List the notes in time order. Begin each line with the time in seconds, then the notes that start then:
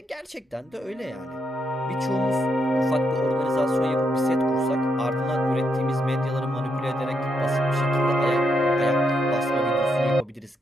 0.33 C3
0.54 A#4
0.59 D#5
0.71 C4
0.99 G4
5.84 C#3
5.98 C#4
6.43 C5
6.50 F4